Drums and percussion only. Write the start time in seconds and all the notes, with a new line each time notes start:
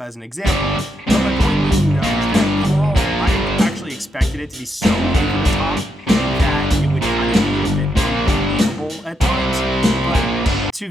0.47 kick, closed hi-hat
0.78 closed hi-hat
1.10 snare, closed hi-hat
1.40 kick, closed hi-hat
1.72 kick, closed hi-hat
2.03 closed hi-hat
2.34 snare, closed hi-hat
2.64 closed hi-hat
2.96 kick, closed hi-hat
3.27 kick, closed hi-hat
3.58 snare, closed hi-hat
3.90 closed hi-hat
4.21 kick, closed hi-hat
4.53 closed hi-hat
4.83 snare, closed hi-hat
5.14 kick, closed hi-hat
5.45 kick, closed hi-hat
5.77 closed hi-hat
6.09 snare, closed hi-hat
6.39 kick, closed hi-hat
6.70 kick, closed hi-hat
7.02 closed hi-hat
7.33 snare, closed hi-hat
7.65 closed hi-hat
7.97 kick, closed hi-hat
8.28 kick, closed hi-hat
8.58 snare, closed hi-hat
8.90 closed hi-hat
9.21 kick, closed hi-hat
9.53 closed hi-hat
9.83 snare, closed hi-hat
10.15 kick, closed hi-hat
10.46 kick, crash